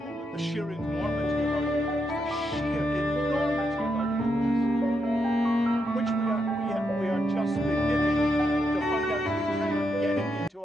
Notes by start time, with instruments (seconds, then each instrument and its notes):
Already playing: grand piano A2 A4 E5 A5 E6, cello C#4
0.10 grand piano E4
0.33 grand piano E3
0.56 grand piano E4
0.79 grand piano D2, cello D4
1.01 grand piano A2
1.24 grand piano F#4
1.45 grand piano A4
1.66 grand piano D5
1.88 grand piano F#5
2.09 cello E4, grand piano A5
2.31 grand piano D6
2.52 grand piano D2, cello D4
2.73 grand piano D3
2.94 grand piano G4
3.15 grand piano B4
3.36 grand piano E5
3.58 grand piano G5
3.78 cello A3, grand piano B5
3.99 grand piano E6
4.19 grand piano C#2, cello A#3
4.40 grand piano C#3
4.62 grand piano G4
4.82 grand piano C#5
5.02 cello A#3, grand piano E5
5.24 grand piano G5
5.45 grand piano C#6
5.66 grand piano E6
5.85 cello A3, grand piano C#6
6.07 grand piano E6
6.26 grand piano C#6
6.47 grand piano G5
6.67 cello G3, grand piano E5
6.89 grand piano C#5
7.11 grand piano C#3
7.35 grand piano G4
7.55 grand piano D2, cello D4
7.77 grand piano A2
7.99 grand piano F#4
8.18 grand piano A4
8.39 grand piano F#5
8.60 grand piano A4
8.81 cello F#4, grand piano A5
9.03 grand piano F#6
9.25 grand piano G2, cello E4
9.48 grand piano G3
9.71 cello D4, grand piano G4
9.93 grand piano B4
10.16 grand piano A2, cello C#4
10.39 grand piano E3